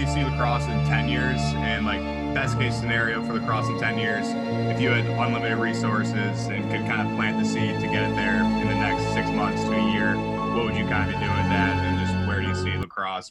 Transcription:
Already playing: synth drone D2, double bass section D2, cello section D3, viola section D4, violin section A4 F5 A5 D6 E6, ambient pad D5 F5 A5, felt piano A5 A6
0.05 analog synth bass D4
0.39 analog synth bass D3
0.74 analog synth bass D3
1.08 analog synth bass D4
1.32 violin section C#6
1.43 analog synth bass D3
1.49 violin section D#6
1.77 analog synth bass D3
2.13 analog synth bass D4
2.45 synth drone A#1, double bass section A#1, analog synth bass A#2, cello section A#2, viola section C#4, violin section A#4 F5 F6, ambient pad A#4 C#5 F5, felt piano E6
2.81 analog synth bass A#2
3.15 analog synth bass A#3, violin section B6
3.49 analog synth bass A#2, felt piano C#5 C#6
3.84 analog synth bass A#2
4.17 analog synth bass A#3
4.52 analog synth bass A#2
4.86 analog synth bass A#2
5.20 analog synth bass A#3
5.55 analog synth bass A#2
5.90 analog synth bass A#2
6.24 analog synth bass A#3
6.57 synth drone A1, double bass section A1, analog synth bass A2, cello section A2, viola section C#4, violin section A4 A5, ambient pad C#5 E5 A5
6.92 analog synth bass A2
7.26 analog synth bass A3
7.60 analog synth bass A2
7.94 analog synth bass A2
8.29 analog synth bass A3
8.64 analog synth bass A2
8.98 analog synth bass A2
9.34 analog synth bass A3
9.68 analog synth bass A2, felt piano C#5 C#6
10.02 analog synth bass A2
10.36 analog synth bass A3, felt piano C#6
10.70 synth drone F#1, double bass section F#1, analog synth bass F#2, cello section F#2, viola section C#4, ambient pad F#4, violin section A4 A5 F#6 G6
11.05 analog synth bass F#2
11.39 analog synth bass F#3
11.75 analog synth bass F#2
12.10 analog synth bass F#2
12.46 analog synth bass F#3, felt piano D#6

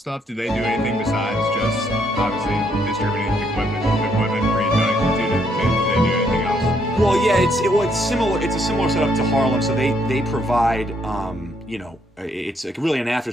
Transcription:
0.45 cello section A2, harpsichord C#4 E4 A4, flute A5
0.49 double bass section A1, harpsichord A2, viola section C#4, violin section A4 A5
0.63 violin section G#4 G#5, flute G#5
0.77 double bass section A1, cello section A2, harpsichord A2, viola section C#4
0.91 violin section A4 A5, flute A5
1.04 double bass section A1, cello section A2, harpsichord A2, viola section C#4, violin section B4 B5, flute B5
1.32 double bass section A1, cello section A2, harpsichord A2, viola section C#4, violin section C#5 C#6, flute C#6
1.57 cello section A2, harpsichord B3 D4 F#4, viola section B3, violin section D6
1.61 double bass section A1, harpsichord A2, violin section D5, flute D6
1.88 double bass section A1, harpsichord A2, cello section A2, viola section B3, violin section C#5 C#6, flute C#6
2.12 harpsichord B3 D4 E4, violin section B5
2.16 double bass section G#1, harpsichord G#2, cello section G#2, viola section D4, violin section B4, flute B5
2.30 violin section A4 A5, flute A5
2.44 double bass section G#1, harpsichord G#2, cello section G#2, viola section D4, violin section G#4 G#5, flute G#5
2.71 double bass section G#1, harpsichord G#2, cello section G#2, viola section D4, violin section B4 B5, flute B5
2.98 double bass section G#1, harpsichord G#2, cello section G#2, viola section D4, violin section A4 A5, flute A5
3.27 double bass section G#1, harpsichord G#2, cello section G#2, viola section D4, violin section G#4 G#5, flute G#5
3.55 double bass section G#1, harpsichord G#2, cello section G#2, viola section D4, violin section F#4 F#5, flute F#5
3.80 harpsichord A3 C#4 E4, viola section C#4, violin section B4 B5, flute B5
3.84 double bass section A1, cello section A2, harpsichord A2
3.98 violin section A4 A5, flute A5
4.12 double bass section A1, harpsichord A2, cello section A2, viola section C#4
4.27 violin section B4 B5, flute B5
4.41 double bass section A1, harpsichord A2, cello section A2, viola section C#4, violin section C#5 C#6, flute C#6
4.70 double bass section A1, harpsichord A2, cello section A2, viola section C#4, violin section D5 D6, flute D6
4.85 violin section C#5 C#6, flute C#6
4.95 harpsichord A3 C#4 F#4
5.00 double bass section F#1, harpsichord F#2, cello section F#2, viola section C#4, violin section A4 A5, flute A5
5.31 double bass section F#1, harpsichord F#2, cello section F#2, viola section C#4
5.46 violin section B4 B5, flute B5
5.58 harpsichord A3 C#4 A4
5.62 double bass section E1, harpsichord E2, cello section E2, viola section A3, violin section C#5 C#6, flute C#6
5.94 double bass section E1, harpsichord E2, cello section E2, viola section A3, violin section B4 B5, flute B5
6.26 double bass section E1, harpsichord E2, cello section E2, viola section A3, violin section A4 A5, flute A5
6.45 violin section G#4 G#5, flute G#5
6.62 double bass section E1, harpsichord E2, cello section E2, viola section A3
6.79 violin section A4 A5, flute A5
6.93 harpsichord B3 D4 G#4
6.97 double bass section E1, harpsichord E2, cello section E2, viola section G#3, violin section B4 B5, flute B5
7.34 double bass section E1, harpsichord E2, cello section E2, viola section G#3
7.72 double bass section A1, harpsichord A2, cello section A2, viola section C#4, violin section A4 A5, flute A5
7.80 harpsichord A3
7.87 harpsichord C#4
7.94 harpsichord E4
8.01 harpsichord A4
8.08 harpsichord E5

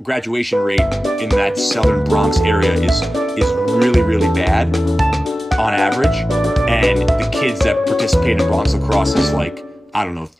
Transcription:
0.53 steel pan B4
0.78 fingered electric bass G1, steel pan E5, kick, closed hi-hat
0.92 cross-stick
1.03 steel pan B3 D4 G4 D5, closed hi-hat
1.18 closed hi-hat
1.31 steel pan B4, kick, cross-stick, closed hi-hat
1.57 steel pan B3 D4 F#4, closed hi-hat
1.71 cross-stick, closed hi-hat
1.83 fingered electric bass D2, steel pan B4, kick, closed hi-hat
2.09 steel pan B3 D4 G4 A4, closed hi-hat
2.20 steel pan B3 D4 A4, closed hi-hat
2.24 steel pan F#4 A4
2.34 fingered electric bass E2, steel pan A4, kick, closed hi-hat
2.41 steel pan A4
2.48 steel pan A4
2.61 steel pan B3 D4 G4 B4, cross-stick, closed hi-hat
2.75 steel pan B3 D4 A4, closed hi-hat
2.88 fingered electric bass A1, steel pan E5, kick, closed hi-hat
3.02 cross-stick
3.14 steel pan C#4 E4 A4 D5, closed hi-hat
3.29 closed hi-hat
3.41 steel pan B4, kick, cross-stick, closed hi-hat
3.49 steel pan B4
3.58 steel pan B4
3.65 steel pan C#4 E4 A4 B4, closed hi-hat
3.73 steel pan B4
3.80 steel pan B4, cross-stick, closed hi-hat
3.94 fingered electric bass E2, steel pan B4, kick, closed hi-hat
4.20 steel pan C#4 E4 G4 A4, closed hi-hat
4.33 steel pan C#4 E4 G4, closed hi-hat
4.47 fingered electric bass E2, kick, closed hi-hat
4.71 steel pan C#4 E4 A4, cross-stick, closed hi-hat
4.86 steel pan C#4 E4 A4, closed hi-hat
4.99 fingered electric bass D2, steel pan A5, kick, closed hi-hat
5.13 cross-stick
5.25 steel pan D4 F#4 A4, closed hi-hat
5.39 closed hi-hat
5.51 steel pan F#5, kick, cross-stick, closed hi-hat
5.59 steel pan F#5
5.67 steel pan F#5
5.73 steel pan D4 F#5
5.78 steel pan F#4 B4 F#5, closed hi-hat
5.89 steel pan F#5, cross-stick, closed hi-hat
6.04 fingered electric bass A1, steel pan E5, kick, closed hi-hat
6.29 steel pan D4 F#4 B4 D5, closed hi-hat
6.37 steel pan D5
6.43 steel pan D4 F#4 A4 D5, closed hi-hat
6.53 fingered electric bass B1, steel pan D5, kick
6.57 steel pan D5, closed hi-hat
6.68 steel pan D5
6.81 steel pan D4 F#4 B4, cross-stick, closed hi-hat
6.95 steel pan D4 F#4 A4, closed hi-hat
7.08 fingered electric bass A1, steel pan E5, kick, closed hi-hat
7.22 cross-stick
7.33 steel pan C#4 E4 A4 D5, closed hi-hat
7.48 closed hi-hat
7.61 steel pan C#5, kick, cross-stick, closed hi-hat
7.69 steel pan C#5
7.77 steel pan C#5
7.83 steel pan C#4 E4 C#5, closed hi-hat
7.88 steel pan F#4 C#5
7.98 steel pan C#5, cross-stick, closed hi-hat
8.13 fingered electric bass E2, steel pan B4, kick, closed hi-hat
8.38 steel pan C#4 E4 B4 C#5, cross-stick, closed hi-hat
8.52 steel pan C#4 E4 A4, closed hi-hat
8.65 fingered electric bass C#2, kick, closed hi-hat
8.92 steel pan C#4 E4 A4, cross-stick, closed hi-hat
9.06 steel pan C#4 E4 A4, closed hi-hat
9.17 fingered electric bass D2, steel pan D4 F#4 A4 D5, snare

